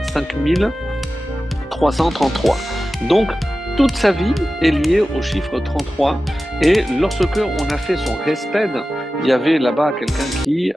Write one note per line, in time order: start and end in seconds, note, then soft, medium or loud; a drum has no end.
0.00 0.23 C2 medium
0.00 0.33 D#5 loud
0.08 0.20 C4 medium
0.08 0.20 D#4 medium
0.08 0.20 A#4 medium
0.08 finger snap loud
0.08 kick loud
0.32 0.71 C2 medium
0.32 0.44 C4 medium
0.32 0.44 D#4 medium
0.32 0.44 A#4 medium
0.32 1.99 C5 medium
0.55 0.68 C4 loud
0.55 0.68 D4 medium
0.55 0.68 A#4 loud
0.55 kick loud
0.79 1.09 A#1 medium
0.79 0.92 C4 medium
0.79 0.92 D4 medium
0.79 0.92 G#4 medium
1.03 1.15 C4 medium
1.03 1.16 D4 medium
1.03 1.16 A#4 loud
1.03 finger snap loud
1.03 kick loud
1.16 1.25 A#1 medium
1.27 1.66 A#1 loud
1.27 1.39 C4 medium
1.27 1.39 D4 medium
1.27 1.39 A#4 loud
1.51 1.63 C4 loud
1.51 1.63 D4 loud
1.51 1.63 G4 loud
1.51 kick loud
1.74 2.14 A#1 medium
1.74 1.87 C4 medium
1.74 1.87 D4 medium
1.74 1.87 A#4 medium
1.98 2.11 C4 medium
1.98 2.11 D4 medium
1.98 2.11 A#4 loud
1.98 kick loud
1.98 snare medium
2.11 snare medium
2.22 2.42 A#1 medium
2.22 2.34 C4 medium
2.22 2.35 D4 medium
2.22 2.35 A#4 loud
2.22 snare medium
2.35 snare medium
2.46 2.58 A#3 loud
2.46 2.58 F4 medium
2.46 2.59 G4 loud
2.46 2.91 F5 loud
2.46 kick loud
2.46 crash medium
2.70 2.90 G1 medium
2.70 2.82 A#3 medium
2.70 2.82 F4 medium
2.70 2.82 G4 medium
2.94 3.04 G1 medium
2.94 3.06 A#3 medium
2.94 3.06 F4 medium
2.94 3.06 G4 medium
2.94 3.38 G5 loud
2.94 finger snap loud
2.94 kick loud
3.17 3.57 F1 medium
3.17 3.30 A#3 medium
3.17 3.30 F4 medium
3.17 3.30 G4 medium
3.41 3.54 A#3 loud
3.41 3.54 F4 medium
3.41 3.54 G4 loud
3.41 4.33 F5 loud
3.41 kick loud
3.65 4.04 G1 loud
3.65 3.77 A#3 medium
3.65 3.77 F4 medium
3.65 3.78 G4 medium
3.89 4.01 A#3 medium
3.89 4.01 F4 medium
3.89 4.01 A#4 medium
3.89 finger snap loud
3.89 kick loud
4.13 4.52 D2 medium
4.13 4.51 D4 medium
4.13 4.52 F4 medium
4.13 4.52 G#4 loud
4.37 4.71 F5 loud
4.37 kick loud
4.60 4.80 D2 medium
4.60 4.73 D4 medium
4.60 4.73 F4 medium
4.60 4.73 G#4 medium
4.73 4.79 D#5 medium
4.78 5.06 D5 medium
4.84 4.95 D2 medium
4.84 4.96 D4 medium
4.84 4.97 F4 medium
4.84 4.97 G#4 medium
4.84 finger snap loud
4.84 kick loud
5.08 5.47 C2 medium
5.08 5.20 D4 medium
5.08 5.20 F4 medium
5.08 5.20 G#4 medium
5.08 5.76 D5 medium
5.32 5.44 D4 loud
5.32 5.44 F4 medium
5.32 5.44 G#4 loud
5.32 kick loud
5.55 5.95 D2 loud
5.55 5.68 D4 medium
5.55 5.68 F4 medium
5.55 5.68 A#4 medium
5.79 5.92 D4 medium
5.79 5.92 F4 medium
5.79 5.92 G#4 loud
5.79 finger snap loud
5.79 kick loud
6.03 6.42 D2 medium
6.03 6.15 D4 medium
6.03 6.16 F4 medium
6.03 6.16 G#4 loud
6.27 6.39 D4 loud
6.27 6.39 G#4 medium
6.27 6.39 A#4 loud
6.27 6.33 G5 medium
6.27 kick loud
6.32 6.76 F5 loud
6.40 closed hi-hat medium
6.51 6.70 A#1 medium
6.51 6.63 D4 medium
6.51 6.63 G#4 medium
6.51 6.63 A#4 medium
6.64 closed hi-hat medium
6.75 6.85 A#1 medium
6.75 6.87 D4 medium
6.75 6.87 G#4 medium
6.75 6.87 A#4 medium
6.75 7.00 G5 loud
6.75 finger snap loud
6.75 kick loud
6.87 closed hi-hat soft
6.98 7.38 G#1 medium
6.98 7.11 D4 medium
6.98 7.11 G#4 medium
6.98 7.11 A#4 medium
6.98 9.61 F5 loud
7.11 closed hi-hat medium
7.22 7.34 D4 medium
7.22 7.35 G#4 medium
7.22 7.35 A#4 loud
7.22 kick loud
7.35 closed hi-hat medium
7.46 7.85 A#1 loud
7.46 7.58 D4 medium
7.46 7.58 G#4 medium
7.46 7.59 A#4 medium
7.59 closed hi-hat medium
7.70 7.82 D4 medium
7.70 7.82 G#4 medium
7.70 7.82 A#4 loud
7.70 finger snap loud
7.70 kick loud
7.83 closed hi-hat medium
7.94 8.13 A#1 medium
7.94 8.06 D4 medium
7.94 8.06 G#4 medium
7.94 8.06 A#4 loud
8.06 closed hi-hat medium
8.17 8.30 D4 loud
8.17 8.30 G#4 loud
8.17 8.30 A#4 loud
8.41 8.53 D4 medium
8.41 8.54 G#4 medium
8.41 8.54 A#4 loud
8.65 8.77 D4 medium
8.65 8.77 G#4 medium
8.65 8.78 C5 loud
8.89 9.01 D4 loud
8.89 9.01 G#4 medium
8.89 9.01 A#4 loud
9.13 9.25 D4 loud
9.13 9.25 G#4 loud
9.13 9.25 A#4 loud
9.36 9.49 D4 medium
9.36 9.49 G#4 medium
9.36 9.49 A#4 loud
9.60 9.73 D4 medium
9.60 9.73 G#4 medium
9.60 9.73 C5 loud
9.84 9.96 D4 medium
9.84 9.97 G#4 medium
9.84 9.97 C5 loud
10.08 10.20 C4 loud
10.08 10.20 D#4 loud
10.08 10.20 G4 loud
10.08 10.20 A#4 loud
10.08 kick loud
10.08 crash loud
10.08 shaker medium
10.21 closed hi-hat medium
10.21 shaker medium
10.32 10.45 C2 loud
10.32 10.44 C4 medium
10.32 10.44 D#4 medium
10.32 10.44 G4 medium
10.32 10.44 A#4 loud
10.32 open hi-hat medium
10.32 shaker medium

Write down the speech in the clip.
5333. Donc, toute sa vie est liée au chiffre 33. Et lorsque on a fait son respect, il y avait là-bas quelqu'un qui